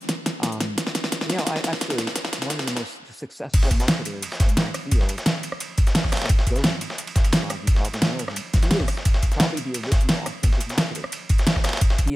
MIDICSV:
0, 0, Header, 1, 2, 480
1, 0, Start_track
1, 0, Tempo, 344828
1, 1084, Time_signature, 4, 2, 24, 8
1, 16842, End_track
2, 0, Start_track
2, 0, Title_t, "Drums"
2, 8, Note_on_c, 9, 42, 36
2, 122, Note_off_c, 9, 42, 0
2, 122, Note_on_c, 9, 38, 86
2, 122, Note_on_c, 9, 42, 90
2, 123, Note_on_c, 9, 36, 97
2, 261, Note_off_c, 9, 38, 0
2, 261, Note_off_c, 9, 42, 0
2, 262, Note_off_c, 9, 36, 0
2, 362, Note_on_c, 9, 38, 86
2, 362, Note_on_c, 9, 42, 65
2, 501, Note_off_c, 9, 38, 0
2, 501, Note_off_c, 9, 42, 0
2, 600, Note_on_c, 9, 38, 87
2, 600, Note_on_c, 9, 42, 90
2, 603, Note_on_c, 9, 36, 97
2, 727, Note_off_c, 9, 42, 0
2, 727, Note_on_c, 9, 42, 36
2, 739, Note_off_c, 9, 38, 0
2, 742, Note_off_c, 9, 36, 0
2, 841, Note_off_c, 9, 42, 0
2, 841, Note_on_c, 9, 38, 89
2, 841, Note_on_c, 9, 42, 65
2, 980, Note_off_c, 9, 38, 0
2, 980, Note_off_c, 9, 42, 0
2, 1082, Note_on_c, 9, 38, 93
2, 1082, Note_on_c, 9, 42, 96
2, 1083, Note_on_c, 9, 36, 93
2, 1205, Note_off_c, 9, 38, 0
2, 1205, Note_on_c, 9, 38, 79
2, 1221, Note_off_c, 9, 42, 0
2, 1222, Note_off_c, 9, 36, 0
2, 1321, Note_off_c, 9, 38, 0
2, 1321, Note_on_c, 9, 38, 90
2, 1321, Note_on_c, 9, 42, 68
2, 1445, Note_off_c, 9, 38, 0
2, 1445, Note_on_c, 9, 38, 84
2, 1460, Note_off_c, 9, 42, 0
2, 1560, Note_off_c, 9, 38, 0
2, 1560, Note_on_c, 9, 38, 90
2, 1560, Note_on_c, 9, 42, 93
2, 1563, Note_on_c, 9, 36, 96
2, 1687, Note_off_c, 9, 38, 0
2, 1687, Note_on_c, 9, 38, 82
2, 1699, Note_off_c, 9, 42, 0
2, 1702, Note_off_c, 9, 36, 0
2, 1803, Note_off_c, 9, 38, 0
2, 1803, Note_on_c, 9, 38, 93
2, 1803, Note_on_c, 9, 42, 67
2, 1928, Note_off_c, 9, 38, 0
2, 1928, Note_off_c, 9, 42, 0
2, 1928, Note_on_c, 9, 38, 83
2, 1928, Note_on_c, 9, 42, 38
2, 2041, Note_off_c, 9, 38, 0
2, 2041, Note_off_c, 9, 42, 0
2, 2041, Note_on_c, 9, 38, 94
2, 2041, Note_on_c, 9, 42, 93
2, 2043, Note_on_c, 9, 36, 98
2, 2168, Note_off_c, 9, 38, 0
2, 2168, Note_on_c, 9, 38, 82
2, 2180, Note_off_c, 9, 42, 0
2, 2182, Note_off_c, 9, 36, 0
2, 2283, Note_off_c, 9, 38, 0
2, 2283, Note_on_c, 9, 38, 96
2, 2283, Note_on_c, 9, 42, 66
2, 2407, Note_off_c, 9, 38, 0
2, 2407, Note_on_c, 9, 38, 86
2, 2422, Note_off_c, 9, 42, 0
2, 2522, Note_off_c, 9, 38, 0
2, 2522, Note_on_c, 9, 36, 94
2, 2522, Note_on_c, 9, 38, 100
2, 2522, Note_on_c, 9, 42, 98
2, 2648, Note_off_c, 9, 38, 0
2, 2648, Note_off_c, 9, 42, 0
2, 2648, Note_on_c, 9, 38, 86
2, 2648, Note_on_c, 9, 42, 38
2, 2661, Note_off_c, 9, 36, 0
2, 2761, Note_off_c, 9, 38, 0
2, 2761, Note_off_c, 9, 42, 0
2, 2761, Note_on_c, 9, 38, 100
2, 2761, Note_on_c, 9, 42, 67
2, 2885, Note_off_c, 9, 38, 0
2, 2885, Note_on_c, 9, 38, 91
2, 2900, Note_off_c, 9, 42, 0
2, 3001, Note_off_c, 9, 38, 0
2, 3001, Note_on_c, 9, 38, 105
2, 3001, Note_on_c, 9, 42, 103
2, 3002, Note_on_c, 9, 36, 95
2, 3126, Note_off_c, 9, 38, 0
2, 3126, Note_on_c, 9, 38, 90
2, 3140, Note_off_c, 9, 42, 0
2, 3141, Note_off_c, 9, 36, 0
2, 3241, Note_off_c, 9, 38, 0
2, 3241, Note_on_c, 9, 38, 102
2, 3241, Note_on_c, 9, 42, 69
2, 3367, Note_off_c, 9, 38, 0
2, 3367, Note_off_c, 9, 42, 0
2, 3367, Note_on_c, 9, 38, 93
2, 3367, Note_on_c, 9, 42, 40
2, 3481, Note_off_c, 9, 38, 0
2, 3481, Note_off_c, 9, 42, 0
2, 3481, Note_on_c, 9, 36, 98
2, 3481, Note_on_c, 9, 38, 100
2, 3481, Note_on_c, 9, 42, 93
2, 3608, Note_off_c, 9, 38, 0
2, 3608, Note_on_c, 9, 38, 94
2, 3620, Note_off_c, 9, 42, 0
2, 3621, Note_off_c, 9, 36, 0
2, 3724, Note_off_c, 9, 38, 0
2, 3724, Note_on_c, 9, 38, 100
2, 3724, Note_on_c, 9, 42, 67
2, 3850, Note_off_c, 9, 38, 0
2, 3850, Note_off_c, 9, 42, 0
2, 3850, Note_on_c, 9, 38, 91
2, 3850, Note_on_c, 9, 42, 39
2, 3989, Note_off_c, 9, 38, 0
2, 3989, Note_off_c, 9, 42, 0
2, 4922, Note_on_c, 9, 42, 102
2, 4922, Note_on_c, 9, 49, 107
2, 4923, Note_on_c, 9, 36, 114
2, 4925, Note_on_c, 9, 51, 88
2, 5049, Note_on_c, 9, 38, 55
2, 5061, Note_off_c, 9, 42, 0
2, 5061, Note_off_c, 9, 49, 0
2, 5062, Note_off_c, 9, 36, 0
2, 5064, Note_off_c, 9, 51, 0
2, 5162, Note_on_c, 9, 42, 67
2, 5163, Note_on_c, 9, 36, 63
2, 5164, Note_on_c, 9, 51, 66
2, 5188, Note_off_c, 9, 38, 0
2, 5288, Note_off_c, 9, 42, 0
2, 5288, Note_on_c, 9, 42, 38
2, 5292, Note_on_c, 9, 38, 38
2, 5302, Note_off_c, 9, 36, 0
2, 5303, Note_off_c, 9, 51, 0
2, 5403, Note_off_c, 9, 38, 0
2, 5403, Note_off_c, 9, 42, 0
2, 5403, Note_on_c, 9, 38, 117
2, 5403, Note_on_c, 9, 42, 90
2, 5403, Note_on_c, 9, 51, 86
2, 5542, Note_off_c, 9, 51, 0
2, 5543, Note_off_c, 9, 38, 0
2, 5543, Note_off_c, 9, 42, 0
2, 5643, Note_on_c, 9, 42, 67
2, 5648, Note_on_c, 9, 51, 67
2, 5782, Note_off_c, 9, 42, 0
2, 5787, Note_off_c, 9, 51, 0
2, 5880, Note_on_c, 9, 42, 98
2, 5886, Note_on_c, 9, 51, 84
2, 6012, Note_on_c, 9, 38, 50
2, 6020, Note_off_c, 9, 42, 0
2, 6025, Note_off_c, 9, 51, 0
2, 6123, Note_on_c, 9, 36, 110
2, 6123, Note_on_c, 9, 42, 66
2, 6127, Note_off_c, 9, 38, 0
2, 6127, Note_on_c, 9, 38, 54
2, 6127, Note_on_c, 9, 51, 69
2, 6247, Note_off_c, 9, 42, 0
2, 6247, Note_on_c, 9, 42, 38
2, 6262, Note_off_c, 9, 36, 0
2, 6266, Note_off_c, 9, 38, 0
2, 6266, Note_off_c, 9, 51, 0
2, 6361, Note_off_c, 9, 42, 0
2, 6361, Note_on_c, 9, 38, 118
2, 6361, Note_on_c, 9, 42, 99
2, 6365, Note_off_c, 9, 38, 0
2, 6365, Note_on_c, 9, 38, 121
2, 6365, Note_on_c, 9, 51, 87
2, 6500, Note_off_c, 9, 42, 0
2, 6504, Note_off_c, 9, 38, 0
2, 6504, Note_off_c, 9, 51, 0
2, 6602, Note_on_c, 9, 37, 55
2, 6602, Note_on_c, 9, 42, 66
2, 6607, Note_on_c, 9, 51, 70
2, 6742, Note_off_c, 9, 37, 0
2, 6742, Note_off_c, 9, 42, 0
2, 6746, Note_off_c, 9, 51, 0
2, 6841, Note_on_c, 9, 42, 97
2, 6844, Note_on_c, 9, 36, 119
2, 6845, Note_on_c, 9, 51, 89
2, 6972, Note_on_c, 9, 38, 45
2, 6980, Note_off_c, 9, 42, 0
2, 6983, Note_off_c, 9, 36, 0
2, 6984, Note_off_c, 9, 51, 0
2, 7083, Note_on_c, 9, 42, 67
2, 7087, Note_on_c, 9, 51, 68
2, 7111, Note_off_c, 9, 38, 0
2, 7208, Note_off_c, 9, 42, 0
2, 7208, Note_on_c, 9, 42, 38
2, 7211, Note_on_c, 9, 38, 50
2, 7226, Note_off_c, 9, 51, 0
2, 7321, Note_off_c, 9, 38, 0
2, 7321, Note_off_c, 9, 42, 0
2, 7321, Note_on_c, 9, 38, 117
2, 7321, Note_on_c, 9, 42, 92
2, 7326, Note_off_c, 9, 38, 0
2, 7326, Note_on_c, 9, 38, 117
2, 7326, Note_on_c, 9, 51, 84
2, 7461, Note_off_c, 9, 42, 0
2, 7465, Note_off_c, 9, 38, 0
2, 7465, Note_off_c, 9, 51, 0
2, 7561, Note_on_c, 9, 42, 67
2, 7566, Note_on_c, 9, 51, 71
2, 7686, Note_on_c, 9, 37, 58
2, 7701, Note_off_c, 9, 42, 0
2, 7705, Note_off_c, 9, 51, 0
2, 7800, Note_on_c, 9, 42, 93
2, 7804, Note_on_c, 9, 51, 86
2, 7825, Note_off_c, 9, 37, 0
2, 7940, Note_off_c, 9, 42, 0
2, 7943, Note_off_c, 9, 51, 0
2, 8040, Note_on_c, 9, 42, 67
2, 8044, Note_on_c, 9, 36, 114
2, 8047, Note_on_c, 9, 51, 71
2, 8166, Note_off_c, 9, 42, 0
2, 8166, Note_on_c, 9, 42, 37
2, 8172, Note_on_c, 9, 38, 49
2, 8183, Note_off_c, 9, 36, 0
2, 8186, Note_off_c, 9, 51, 0
2, 8281, Note_off_c, 9, 38, 0
2, 8281, Note_off_c, 9, 42, 0
2, 8281, Note_on_c, 9, 38, 122
2, 8281, Note_on_c, 9, 42, 95
2, 8285, Note_off_c, 9, 38, 0
2, 8285, Note_on_c, 9, 38, 117
2, 8285, Note_on_c, 9, 51, 88
2, 8405, Note_on_c, 9, 37, 37
2, 8409, Note_on_c, 9, 36, 63
2, 8413, Note_off_c, 9, 38, 0
2, 8413, Note_on_c, 9, 38, 53
2, 8420, Note_off_c, 9, 42, 0
2, 8425, Note_off_c, 9, 51, 0
2, 8521, Note_off_c, 9, 37, 0
2, 8521, Note_on_c, 9, 37, 57
2, 8521, Note_on_c, 9, 42, 67
2, 8528, Note_off_c, 9, 38, 0
2, 8528, Note_on_c, 9, 38, 89
2, 8528, Note_on_c, 9, 51, 69
2, 8548, Note_off_c, 9, 36, 0
2, 8590, Note_off_c, 9, 38, 0
2, 8590, Note_off_c, 9, 51, 0
2, 8590, Note_on_c, 9, 38, 92
2, 8590, Note_on_c, 9, 51, 68
2, 8653, Note_off_c, 9, 38, 0
2, 8653, Note_off_c, 9, 51, 0
2, 8653, Note_on_c, 9, 38, 86
2, 8653, Note_on_c, 9, 51, 64
2, 8660, Note_off_c, 9, 37, 0
2, 8660, Note_off_c, 9, 42, 0
2, 8708, Note_off_c, 9, 38, 0
2, 8708, Note_off_c, 9, 51, 0
2, 8708, Note_on_c, 9, 38, 84
2, 8708, Note_on_c, 9, 51, 65
2, 8761, Note_on_c, 9, 42, 93
2, 8763, Note_on_c, 9, 36, 126
2, 8766, Note_off_c, 9, 51, 0
2, 8766, Note_on_c, 9, 51, 88
2, 8848, Note_off_c, 9, 38, 0
2, 8891, Note_on_c, 9, 38, 56
2, 8900, Note_off_c, 9, 42, 0
2, 8902, Note_off_c, 9, 36, 0
2, 8905, Note_off_c, 9, 51, 0
2, 9002, Note_on_c, 9, 42, 64
2, 9003, Note_on_c, 9, 36, 67
2, 9005, Note_on_c, 9, 51, 66
2, 9030, Note_off_c, 9, 38, 0
2, 9126, Note_off_c, 9, 42, 0
2, 9126, Note_on_c, 9, 42, 37
2, 9131, Note_on_c, 9, 38, 39
2, 9142, Note_off_c, 9, 36, 0
2, 9144, Note_off_c, 9, 51, 0
2, 9241, Note_off_c, 9, 38, 0
2, 9241, Note_off_c, 9, 42, 0
2, 9241, Note_on_c, 9, 38, 121
2, 9241, Note_on_c, 9, 42, 86
2, 9243, Note_off_c, 9, 38, 0
2, 9243, Note_on_c, 9, 38, 117
2, 9243, Note_on_c, 9, 51, 87
2, 9380, Note_off_c, 9, 42, 0
2, 9382, Note_off_c, 9, 38, 0
2, 9382, Note_off_c, 9, 51, 0
2, 9480, Note_on_c, 9, 42, 61
2, 9482, Note_on_c, 9, 51, 79
2, 9606, Note_on_c, 9, 38, 51
2, 9620, Note_off_c, 9, 42, 0
2, 9621, Note_off_c, 9, 51, 0
2, 9720, Note_on_c, 9, 42, 87
2, 9722, Note_on_c, 9, 51, 60
2, 9745, Note_off_c, 9, 38, 0
2, 9847, Note_off_c, 9, 51, 0
2, 9847, Note_on_c, 9, 51, 77
2, 9859, Note_off_c, 9, 42, 0
2, 9961, Note_on_c, 9, 38, 51
2, 9963, Note_on_c, 9, 36, 111
2, 9963, Note_on_c, 9, 42, 64
2, 9986, Note_off_c, 9, 51, 0
2, 10084, Note_on_c, 9, 51, 62
2, 10087, Note_off_c, 9, 42, 0
2, 10087, Note_on_c, 9, 42, 37
2, 10101, Note_off_c, 9, 38, 0
2, 10102, Note_off_c, 9, 36, 0
2, 10198, Note_off_c, 9, 51, 0
2, 10198, Note_on_c, 9, 38, 116
2, 10198, Note_on_c, 9, 51, 89
2, 10203, Note_off_c, 9, 38, 0
2, 10203, Note_off_c, 9, 42, 0
2, 10203, Note_on_c, 9, 38, 127
2, 10203, Note_on_c, 9, 42, 91
2, 10337, Note_off_c, 9, 51, 0
2, 10342, Note_off_c, 9, 38, 0
2, 10342, Note_off_c, 9, 42, 0
2, 10437, Note_on_c, 9, 51, 71
2, 10442, Note_on_c, 9, 37, 57
2, 10442, Note_on_c, 9, 42, 64
2, 10577, Note_off_c, 9, 51, 0
2, 10581, Note_off_c, 9, 37, 0
2, 10581, Note_off_c, 9, 42, 0
2, 10680, Note_on_c, 9, 51, 87
2, 10682, Note_on_c, 9, 42, 88
2, 10684, Note_on_c, 9, 36, 121
2, 10807, Note_on_c, 9, 38, 46
2, 10819, Note_off_c, 9, 51, 0
2, 10821, Note_off_c, 9, 42, 0
2, 10823, Note_off_c, 9, 36, 0
2, 10922, Note_on_c, 9, 51, 67
2, 10923, Note_on_c, 9, 42, 62
2, 10946, Note_off_c, 9, 38, 0
2, 11046, Note_off_c, 9, 42, 0
2, 11046, Note_on_c, 9, 42, 36
2, 11051, Note_on_c, 9, 38, 52
2, 11061, Note_off_c, 9, 51, 0
2, 11161, Note_off_c, 9, 38, 0
2, 11161, Note_off_c, 9, 42, 0
2, 11161, Note_on_c, 9, 38, 122
2, 11161, Note_on_c, 9, 42, 88
2, 11164, Note_off_c, 9, 38, 0
2, 11164, Note_on_c, 9, 38, 114
2, 11164, Note_on_c, 9, 51, 90
2, 11300, Note_off_c, 9, 42, 0
2, 11303, Note_off_c, 9, 38, 0
2, 11303, Note_off_c, 9, 51, 0
2, 11403, Note_on_c, 9, 42, 62
2, 11406, Note_on_c, 9, 51, 61
2, 11525, Note_on_c, 9, 37, 54
2, 11531, Note_on_c, 9, 38, 35
2, 11542, Note_off_c, 9, 42, 0
2, 11545, Note_off_c, 9, 51, 0
2, 11640, Note_on_c, 9, 42, 89
2, 11645, Note_on_c, 9, 51, 88
2, 11665, Note_off_c, 9, 37, 0
2, 11670, Note_off_c, 9, 38, 0
2, 11780, Note_off_c, 9, 42, 0
2, 11784, Note_off_c, 9, 51, 0
2, 11881, Note_on_c, 9, 38, 39
2, 11881, Note_on_c, 9, 42, 62
2, 11884, Note_on_c, 9, 36, 107
2, 11884, Note_on_c, 9, 51, 70
2, 12006, Note_off_c, 9, 42, 0
2, 12006, Note_on_c, 9, 42, 36
2, 12009, Note_off_c, 9, 38, 0
2, 12009, Note_on_c, 9, 38, 50
2, 12023, Note_off_c, 9, 36, 0
2, 12023, Note_off_c, 9, 51, 0
2, 12120, Note_off_c, 9, 38, 0
2, 12120, Note_off_c, 9, 42, 0
2, 12120, Note_on_c, 9, 38, 125
2, 12120, Note_on_c, 9, 42, 90
2, 12123, Note_off_c, 9, 38, 0
2, 12123, Note_on_c, 9, 38, 117
2, 12123, Note_on_c, 9, 51, 88
2, 12247, Note_on_c, 9, 37, 35
2, 12248, Note_off_c, 9, 38, 0
2, 12248, Note_on_c, 9, 38, 53
2, 12249, Note_on_c, 9, 36, 65
2, 12260, Note_off_c, 9, 42, 0
2, 12262, Note_off_c, 9, 51, 0
2, 12361, Note_off_c, 9, 37, 0
2, 12361, Note_on_c, 9, 37, 55
2, 12361, Note_on_c, 9, 42, 63
2, 12366, Note_on_c, 9, 51, 69
2, 12387, Note_off_c, 9, 38, 0
2, 12389, Note_off_c, 9, 36, 0
2, 12490, Note_on_c, 9, 38, 50
2, 12500, Note_off_c, 9, 37, 0
2, 12500, Note_off_c, 9, 42, 0
2, 12505, Note_off_c, 9, 51, 0
2, 12602, Note_on_c, 9, 42, 88
2, 12603, Note_on_c, 9, 51, 90
2, 12604, Note_on_c, 9, 36, 115
2, 12629, Note_off_c, 9, 38, 0
2, 12727, Note_on_c, 9, 38, 54
2, 12741, Note_off_c, 9, 42, 0
2, 12742, Note_off_c, 9, 51, 0
2, 12743, Note_off_c, 9, 36, 0
2, 12842, Note_on_c, 9, 42, 61
2, 12844, Note_on_c, 9, 36, 63
2, 12844, Note_on_c, 9, 51, 68
2, 12866, Note_off_c, 9, 38, 0
2, 12967, Note_off_c, 9, 42, 0
2, 12967, Note_on_c, 9, 42, 36
2, 12969, Note_on_c, 9, 38, 38
2, 12983, Note_off_c, 9, 36, 0
2, 12983, Note_off_c, 9, 51, 0
2, 13082, Note_off_c, 9, 38, 0
2, 13082, Note_off_c, 9, 42, 0
2, 13082, Note_on_c, 9, 38, 115
2, 13082, Note_on_c, 9, 42, 89
2, 13083, Note_off_c, 9, 38, 0
2, 13083, Note_on_c, 9, 38, 116
2, 13083, Note_on_c, 9, 51, 86
2, 13222, Note_off_c, 9, 38, 0
2, 13222, Note_off_c, 9, 42, 0
2, 13222, Note_off_c, 9, 51, 0
2, 13323, Note_on_c, 9, 51, 71
2, 13325, Note_on_c, 9, 42, 62
2, 13462, Note_off_c, 9, 51, 0
2, 13464, Note_off_c, 9, 42, 0
2, 13563, Note_on_c, 9, 42, 86
2, 13563, Note_on_c, 9, 51, 87
2, 13689, Note_on_c, 9, 38, 51
2, 13702, Note_off_c, 9, 42, 0
2, 13702, Note_off_c, 9, 51, 0
2, 13804, Note_on_c, 9, 42, 61
2, 13805, Note_on_c, 9, 36, 107
2, 13806, Note_off_c, 9, 38, 0
2, 13806, Note_on_c, 9, 38, 55
2, 13806, Note_on_c, 9, 51, 70
2, 13929, Note_off_c, 9, 42, 0
2, 13929, Note_on_c, 9, 42, 36
2, 13944, Note_off_c, 9, 36, 0
2, 13945, Note_off_c, 9, 38, 0
2, 13945, Note_off_c, 9, 51, 0
2, 14042, Note_off_c, 9, 42, 0
2, 14042, Note_on_c, 9, 38, 120
2, 14042, Note_on_c, 9, 42, 92
2, 14046, Note_off_c, 9, 38, 0
2, 14046, Note_on_c, 9, 38, 119
2, 14046, Note_on_c, 9, 51, 90
2, 14181, Note_off_c, 9, 42, 0
2, 14185, Note_off_c, 9, 38, 0
2, 14185, Note_off_c, 9, 51, 0
2, 14282, Note_on_c, 9, 37, 53
2, 14282, Note_on_c, 9, 42, 64
2, 14285, Note_on_c, 9, 51, 71
2, 14421, Note_off_c, 9, 37, 0
2, 14421, Note_off_c, 9, 42, 0
2, 14424, Note_off_c, 9, 51, 0
2, 14521, Note_on_c, 9, 42, 94
2, 14526, Note_on_c, 9, 36, 112
2, 14527, Note_on_c, 9, 51, 88
2, 14652, Note_on_c, 9, 38, 45
2, 14661, Note_off_c, 9, 42, 0
2, 14665, Note_off_c, 9, 36, 0
2, 14667, Note_off_c, 9, 51, 0
2, 14762, Note_on_c, 9, 42, 65
2, 14768, Note_on_c, 9, 51, 68
2, 14791, Note_off_c, 9, 38, 0
2, 14885, Note_off_c, 9, 42, 0
2, 14885, Note_on_c, 9, 42, 37
2, 14897, Note_on_c, 9, 38, 51
2, 14907, Note_off_c, 9, 51, 0
2, 15001, Note_off_c, 9, 38, 0
2, 15001, Note_off_c, 9, 42, 0
2, 15001, Note_on_c, 9, 38, 113
2, 15001, Note_on_c, 9, 42, 89
2, 15008, Note_off_c, 9, 38, 0
2, 15008, Note_on_c, 9, 38, 114
2, 15008, Note_on_c, 9, 51, 87
2, 15140, Note_off_c, 9, 42, 0
2, 15147, Note_off_c, 9, 38, 0
2, 15147, Note_off_c, 9, 51, 0
2, 15242, Note_on_c, 9, 42, 64
2, 15250, Note_on_c, 9, 51, 68
2, 15367, Note_on_c, 9, 37, 54
2, 15381, Note_off_c, 9, 42, 0
2, 15389, Note_off_c, 9, 51, 0
2, 15481, Note_on_c, 9, 42, 88
2, 15489, Note_on_c, 9, 51, 85
2, 15506, Note_off_c, 9, 37, 0
2, 15620, Note_off_c, 9, 42, 0
2, 15628, Note_off_c, 9, 51, 0
2, 15721, Note_on_c, 9, 42, 64
2, 15724, Note_on_c, 9, 36, 104
2, 15731, Note_on_c, 9, 51, 71
2, 15847, Note_off_c, 9, 42, 0
2, 15847, Note_on_c, 9, 42, 37
2, 15858, Note_on_c, 9, 38, 52
2, 15864, Note_off_c, 9, 36, 0
2, 15870, Note_off_c, 9, 51, 0
2, 15961, Note_off_c, 9, 38, 0
2, 15961, Note_off_c, 9, 42, 0
2, 15961, Note_on_c, 9, 38, 116
2, 15961, Note_on_c, 9, 42, 93
2, 15969, Note_off_c, 9, 38, 0
2, 15969, Note_on_c, 9, 38, 120
2, 15969, Note_on_c, 9, 51, 87
2, 16087, Note_on_c, 9, 37, 34
2, 16089, Note_on_c, 9, 36, 61
2, 16096, Note_off_c, 9, 38, 0
2, 16096, Note_on_c, 9, 38, 54
2, 16100, Note_off_c, 9, 42, 0
2, 16108, Note_off_c, 9, 51, 0
2, 16202, Note_off_c, 9, 37, 0
2, 16202, Note_on_c, 9, 37, 54
2, 16202, Note_on_c, 9, 42, 65
2, 16211, Note_off_c, 9, 38, 0
2, 16211, Note_on_c, 9, 38, 91
2, 16211, Note_on_c, 9, 51, 67
2, 16229, Note_off_c, 9, 36, 0
2, 16271, Note_off_c, 9, 38, 0
2, 16271, Note_off_c, 9, 51, 0
2, 16271, Note_on_c, 9, 38, 88
2, 16271, Note_on_c, 9, 51, 68
2, 16331, Note_off_c, 9, 38, 0
2, 16331, Note_off_c, 9, 51, 0
2, 16331, Note_on_c, 9, 38, 86
2, 16331, Note_on_c, 9, 51, 66
2, 16341, Note_off_c, 9, 37, 0
2, 16341, Note_off_c, 9, 42, 0
2, 16387, Note_off_c, 9, 38, 0
2, 16387, Note_off_c, 9, 51, 0
2, 16387, Note_on_c, 9, 38, 89
2, 16387, Note_on_c, 9, 51, 66
2, 16444, Note_on_c, 9, 36, 113
2, 16444, Note_on_c, 9, 42, 98
2, 16445, Note_off_c, 9, 51, 0
2, 16445, Note_on_c, 9, 51, 87
2, 16526, Note_off_c, 9, 38, 0
2, 16569, Note_on_c, 9, 38, 57
2, 16583, Note_off_c, 9, 36, 0
2, 16583, Note_off_c, 9, 42, 0
2, 16584, Note_off_c, 9, 51, 0
2, 16682, Note_on_c, 9, 42, 68
2, 16683, Note_on_c, 9, 36, 60
2, 16685, Note_on_c, 9, 51, 66
2, 16708, Note_off_c, 9, 38, 0
2, 16821, Note_off_c, 9, 42, 0
2, 16822, Note_off_c, 9, 36, 0
2, 16824, Note_off_c, 9, 51, 0
2, 16842, End_track
0, 0, End_of_file